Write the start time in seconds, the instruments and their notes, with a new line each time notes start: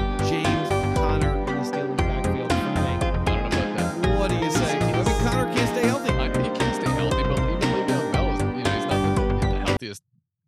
Already playing: analog polysynth G3 B3 D4 G4, analog synth pad G3 B3 D4, clean electric guitar G4, synth pluck B6
0.19 fm bass G1, analog polysynth G3 B3 D4 G4, closed hi-hat
0.45 fm bass G1, analog polysynth G3 B3 D4 G4, clean electric guitar F4, synth pluck G5, snare, closed hi-hat
0.70 fm bass G1, analog polysynth G3 B3 D4 G4, clean electric guitar G4, synth pluck D5, open hi-hat
0.83 fm bass G1
0.96 analog polysynth G3 B3 D4 G4, synth pluck B4, kick, closed hi-hat
1.09 fm bass G1
1.21 fm bass G1, analog polysynth G3 B3 D4 F4, synth pluck B6, kick, closed hi-hat
1.47 analog polysynth G3 B3 D4 G4, synth pluck B5
1.73 analog polysynth G3 B3 D4 G4, synth pluck G5
1.98 fm bass F1, analog synth pad F3 G#3 D#4, analog polysynth G#3 C4 D#4 F4, clean electric guitar G4, synth pluck C6, kick, closed hi-hat
2.24 fm bass F1, analog polysynth G#3 C4 D#4 G#4, closed hi-hat
2.50 fm bass F1, analog polysynth G#3 C4 D#4 F4, clean electric guitar F4, synth pluck F5, snare, closed hi-hat
2.75 fm bass F1, analog polysynth G#3 C4 D#4 F4, synth pluck D#5, open hi-hat
2.88 fm bass F1
3.01 analog polysynth G#3 C4 D#4 G#4, clean electric guitar F4, synth pluck C5, kick, closed hi-hat
3.14 fm bass F1
3.27 fm bass F1, analog polysynth G#3 C4 D#4 F4, clean electric guitar G#4, synth pluck C6, kick, closed hi-hat
3.52 fm bass F1, analog polysynth G#3 C4 D#4 F4, synth pluck G#5, snare, clap, closed hi-hat
3.78 fm bass F2, analog polysynth G#3 C4 D#4 F4, synth pluck F5, open hi-hat
4.04 fm bass A#1, analog polysynth F3 A#3 D#4 F4, analog synth pad A#3 D#4, clean electric guitar G#4, synth pluck A#6, kick, closed hi-hat
4.29 fm bass A#1, analog polysynth F3 A#3 D#4 F4, closed hi-hat
4.42 clean electric guitar A#4
4.55 fm bass A#1, analog polysynth F3 A#3 D#4 F4, clean electric guitar G#4, synth pluck F5, snare, closed hi-hat
4.62 clean electric guitar G4
4.69 clean electric guitar G#4
4.81 fm bass A#1, analog polysynth F3 A#3 D#4 F4, synth pluck D#5, open hi-hat
4.94 fm bass A#1, clean electric guitar G4
5.06 analog polysynth F3 A#3 D#4 G4, clean electric guitar G#4, synth pluck A#4, kick, closed hi-hat
5.19 fm bass A#1
5.32 fm bass A#1, analog polysynth F3 A#3 D#4 F4, synth pluck A#6, closed hi-hat
5.57 fm bass A#1, analog polysynth F3 A#3 D#4 F4, synth pluck A#5, snare, clap, closed hi-hat
5.83 fm bass A#2, analog polysynth F3 A#3 D#4 F4, synth pluck F5, open hi-hat
6.09 fm bass C2, analog synth pad C3 G3 D4 D#4, analog polysynth A#3 C4 D#4 G4, clean electric guitar C5, synth pluck C6, kick, closed hi-hat
6.34 fm bass C2, analog polysynth A#3 C4 D#4 G4, closed hi-hat
6.60 fm bass C2, analog polysynth A#3 C4 D#4 G4, clean electric guitar A#4, synth pluck G5, snare, closed hi-hat
6.85 fm bass C2, analog polysynth A#3 C4 D#4 A#4, synth pluck D#5, open hi-hat
6.99 fm bass C2
7.11 analog polysynth A#3 C4 D#4 G4, synth pluck C5, clean electric guitar C5, kick, closed hi-hat
7.24 fm bass C2
7.37 fm bass C2, analog polysynth A#3 C4 D#4 A#4, synth pluck C6, kick, closed hi-hat
7.62 fm bass C2, analog polysynth A#3 C4 D#4 G4, clean electric guitar A#4, synth pluck A#5, snare, clap, closed hi-hat
7.88 fm bass C3, analog polysynth A#3 C4 D#4 G4, synth pluck G5, open hi-hat
8.14 fm bass G1, analog polysynth G3 B3 D4 G4, analog synth pad B3, clean electric guitar G4, synth pluck B6, kick, closed hi-hat
8.39 fm bass G1, analog polysynth G3 B3 D4 G4, closed hi-hat
8.65 fm bass G1, analog polysynth G3 B3 D4 G4, clean electric guitar F4, synth pluck G5, snare, closed hi-hat
8.91 fm bass G1, analog polysynth G3 B3 D4 G4, clean electric guitar G4, synth pluck D5, open hi-hat
9.04 fm bass G1
9.16 analog polysynth G3 B3 D4 G4, synth pluck B4, kick, closed hi-hat
9.29 fm bass G1
9.42 fm bass G1, analog polysynth G3 B3 D4 G4, synth pluck B6, kick, closed hi-hat
9.68 fm bass G1, analog polysynth G3 B3 D4 G4, synth pluck B5, snare, clap, closed hi-hat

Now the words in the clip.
James Conner in the Steelers backfield? Frane, I don't know about that. what do you He's- say? I mean, Conner can't stay healthy. I know he can't stay healthy, but even Le'Veon Bell is, you know, he's not the mo- the healthiest